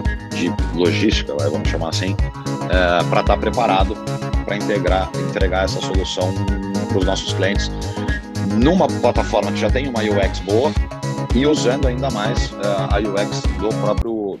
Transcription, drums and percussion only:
0.05 kick, closed hi-hat, tambourine
0.20 closed hi-hat, tambourine
0.31 open hi-hat, tambourine
0.46 closed hi-hat, tambourine
0.59 kick, snare, closed hi-hat, tambourine
0.73 closed hi-hat, tambourine
0.85 open hi-hat, tambourine
1.00 closed hi-hat, tambourine
1.12 kick, closed hi-hat, tambourine
1.27 closed hi-hat, tambourine
1.39 open hi-hat, tambourine
1.54 closed hi-hat, tambourine
1.65 kick, snare, closed hi-hat, tambourine
1.81 closed hi-hat, tambourine
1.93 open hi-hat, tambourine
2.07 closed hi-hat, tambourine
2.19 kick, closed hi-hat, tambourine
2.34 closed hi-hat, tambourine
2.46 open hi-hat, tambourine
2.61 closed hi-hat, tambourine
2.73 kick, snare, closed hi-hat, tambourine
2.88 closed hi-hat, tambourine
3.00 open hi-hat, tambourine
3.15 closed hi-hat, tambourine
3.27 kick, closed hi-hat, tambourine
3.42 closed hi-hat, tambourine
3.53 open hi-hat, tambourine
3.69 closed hi-hat, tambourine
3.80 kick, snare, closed hi-hat, tambourine
3.95 closed hi-hat, tambourine
4.07 open hi-hat, tambourine
4.22 closed hi-hat, tambourine
4.33 kick, closed hi-hat, tambourine
4.49 closed hi-hat, tambourine
4.60 open hi-hat, tambourine
4.75 closed hi-hat, tambourine
4.87 kick, snare, closed hi-hat, tambourine
5.02 closed hi-hat, tambourine
5.14 open hi-hat, tambourine
5.29 closed hi-hat, tambourine
5.41 kick, closed hi-hat, tambourine
5.56 closed hi-hat, tambourine
5.68 open hi-hat, tambourine
5.83 closed hi-hat, tambourine
5.94 kick, snare, closed hi-hat, tambourine
6.09 closed hi-hat, tambourine
6.21 open hi-hat, tambourine
6.36 closed hi-hat, tambourine
6.48 kick, closed hi-hat, tambourine
6.63 closed hi-hat, tambourine
6.75 open hi-hat, tambourine
6.89 closed hi-hat, tambourine
7.01 kick, snare, closed hi-hat, tambourine
7.16 closed hi-hat, tambourine
7.28 open hi-hat, tambourine
7.43 closed hi-hat, tambourine
7.55 kick, closed hi-hat, tambourine
7.70 closed hi-hat, tambourine
7.82 open hi-hat, tambourine
7.97 closed hi-hat, tambourine
8.08 kick, snare, closed hi-hat, tambourine
8.23 closed hi-hat, tambourine
8.35 open hi-hat, tambourine
8.50 closed hi-hat, tambourine
8.62 kick, closed hi-hat, tambourine
8.77 closed hi-hat, tambourine
8.89 open hi-hat, tambourine
9.04 closed hi-hat, tambourine
9.16 kick, snare, closed hi-hat, tambourine
9.31 closed hi-hat, tambourine
9.43 open hi-hat, tambourine
9.57 closed hi-hat, tambourine
9.69 kick, closed hi-hat, tambourine
9.84 closed hi-hat, tambourine
9.96 open hi-hat, tambourine
10.11 closed hi-hat, tambourine
10.23 kick, snare, closed hi-hat, tambourine
10.37 closed hi-hat, tambourine
10.49 open hi-hat, tambourine
10.64 closed hi-hat, tambourine
10.76 kick, closed hi-hat, tambourine
10.91 closed hi-hat, tambourine, cowbell
11.03 open hi-hat, tambourine
11.18 closed hi-hat, tambourine
11.30 kick, snare, closed hi-hat, tambourine
11.44 closed hi-hat, tambourine
11.56 open hi-hat, tambourine, cowbell
11.71 closed hi-hat, tambourine
11.83 kick, closed hi-hat, tambourine
11.98 closed hi-hat, tambourine
12.10 open hi-hat, tambourine
12.25 closed hi-hat, tambourine, cowbell
12.37 kick, snare, closed hi-hat, tambourine
12.51 closed hi-hat, tambourine
12.63 open hi-hat, tambourine
12.78 closed hi-hat, tambourine
12.90 kick, closed hi-hat, tambourine
13.05 closed hi-hat, tambourine, cowbell
13.17 open hi-hat, tambourine
13.32 closed hi-hat, tambourine
13.44 kick, snare, closed hi-hat, tambourine
13.59 closed hi-hat, tambourine
13.71 open hi-hat, tambourine, cowbell
13.86 closed hi-hat, tambourine
13.98 kick, closed hi-hat, tambourine

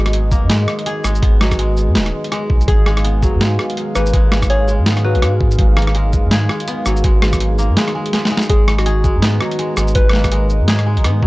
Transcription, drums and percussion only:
0.06 cross-stick, closed hi-hat
0.13 closed hi-hat
0.31 kick, shaker
0.50 snare, closed hi-hat
0.68 cross-stick
0.79 closed hi-hat
0.86 closed hi-hat
1.04 cross-stick, shaker
1.15 shaker
1.23 kick, closed hi-hat
1.41 cross-stick, snare
1.51 kick, cross-stick, closed hi-hat, shaker
1.59 closed hi-hat
1.77 shaker
1.95 snare, closed hi-hat
2.06 cross-stick, closed hi-hat
2.24 closed hi-hat
2.32 cross-stick, closed hi-hat
2.50 kick
2.61 shaker
2.68 kick, closed hi-hat
2.86 cross-stick
2.97 cross-stick, closed hi-hat
3.05 closed hi-hat
3.23 kick, shaker
3.41 snare, closed hi-hat
3.59 cross-stick
3.70 closed hi-hat
3.77 closed hi-hat
3.95 cross-stick, shaker
4.06 shaker
4.14 kick, closed hi-hat
4.32 cross-stick, snare
4.42 kick, cross-stick, closed hi-hat, shaker
4.50 closed hi-hat
4.68 shaker
4.86 snare, closed hi-hat
4.97 cross-stick, closed hi-hat
5.15 closed hi-hat
5.22 cross-stick, closed hi-hat
5.41 kick
5.51 shaker
5.59 kick, closed hi-hat
5.77 cross-stick
5.82 closed hi-hat
5.87 cross-stick
5.95 closed hi-hat
6.13 kick, shaker
6.31 snare, closed hi-hat
6.49 cross-stick
6.60 closed hi-hat
6.68 closed hi-hat
6.86 cross-stick, shaker
6.97 shaker
7.04 kick, closed hi-hat
7.22 cross-stick, snare
7.33 kick, cross-stick, closed hi-hat, shaker
7.40 closed hi-hat
7.59 shaker
7.77 snare, closed hi-hat
7.88 cross-stick, closed hi-hat
8.06 closed hi-hat
8.13 snare, closed hi-hat
8.25 snare
8.37 snare
8.42 shaker
8.50 kick, closed hi-hat
8.68 cross-stick
8.78 cross-stick, closed hi-hat
8.86 closed hi-hat
9.04 kick, shaker
9.22 snare, closed hi-hat
9.41 cross-stick
9.51 closed hi-hat
9.59 closed hi-hat
9.77 cross-stick, shaker
9.88 shaker
9.95 kick, closed hi-hat
10.09 cross-stick, snare
10.24 kick, cross-stick, closed hi-hat, shaker
10.32 closed hi-hat
10.50 shaker
10.68 snare, closed hi-hat
10.79 cross-stick, closed hi-hat
10.97 closed hi-hat
11.04 cross-stick, closed hi-hat
11.23 kick

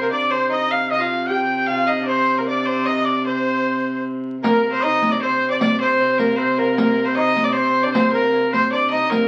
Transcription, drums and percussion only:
4.44 riq
5.02 riq
5.61 riq
6.19 riq
6.78 riq
7.36 riq
7.95 riq
8.14 riq
8.34 riq
8.54 riq
8.92 riq
9.12 riq

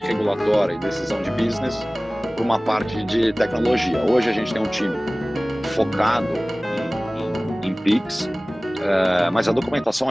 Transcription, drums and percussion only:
0.11 high bongo, high conga, high timbale
0.25 high bongo, high conga
0.40 high bongo, high conga
0.53 high bongo, low bongo, high conga, high timbale, low timbale
0.67 high conga
0.82 high bongo, high conga, high timbale
0.96 high bongo, high conga, high timbale
1.10 high bongo, high conga, high timbale
1.24 high bongo, high conga
1.38 high bongo, high conga, low conga, high timbale
1.52 high bongo, high conga, high timbale
1.66 high bongo, low bongo, high conga, low timbale
1.81 high conga, high timbale
1.95 high bongo, high conga, high timbale
2.09 high bongo, high conga
2.24 high bongo, high conga, high timbale
2.38 high bongo, high conga, high timbale
2.52 high bongo, high conga
2.65 high bongo, high conga, high timbale
2.80 high bongo, low bongo, high conga, low timbale
2.94 high conga, low timbale
3.08 high bongo, high conga, high timbale
3.22 high bongo, high conga, high timbale
3.37 high bongo, high conga, high timbale
3.51 high bongo, high conga
3.65 high bongo, high conga, low conga, high timbale
3.79 high bongo, high conga, high timbale
3.93 high bongo, low bongo, high conga, low timbale
4.07 high conga, high timbale
4.22 high bongo, high conga, high timbale
4.36 high bongo, high conga
4.50 high bongo, high conga, high timbale
4.64 high bongo, high conga, high timbale
4.78 high bongo, high conga
4.93 high bongo, high conga
5.07 high bongo, low bongo, high conga, high timbale, low timbale
5.21 high conga
5.35 high bongo, high conga, high timbale
5.49 high bongo, high conga, high timbale
5.63 high bongo, high conga, high timbale
5.78 high bongo, high conga
5.92 high bongo, high conga, low conga, high timbale
6.06 high bongo, high conga, high timbale
6.20 high bongo, low bongo, high conga
6.35 high conga, high timbale
6.48 high bongo, high conga, high timbale
6.63 high bongo, high conga
6.77 high bongo, high conga, high timbale
6.91 high bongo, high conga, high timbale
7.05 high bongo, high conga
7.20 high bongo, high conga
7.34 low bongo, high conga, high timbale
7.48 low bongo, high conga
7.62 high bongo, high conga, high timbale
7.76 high bongo, high conga, high timbale
7.91 high bongo, high conga, high timbale
8.05 high bongo, high conga
8.19 high bongo, high conga, low conga, high timbale
8.34 high bongo, high conga, low conga, high timbale
8.48 high bongo, low bongo, high conga, low timbale
8.63 high conga, high timbale
8.76 high bongo, high conga, high timbale
8.90 high bongo, high conga
9.05 high bongo, high conga, high timbale
9.19 high bongo, high conga, high timbale
9.33 high bongo, high conga
9.47 high bongo, high conga
9.61 high bongo, low bongo, high conga, high timbale, low timbale
9.76 high conga

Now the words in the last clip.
regulatória e decisão de business para uma parte de tecnologia. Hoje, a gente tem um time focado em, em, em PIX, uh, mas a documentação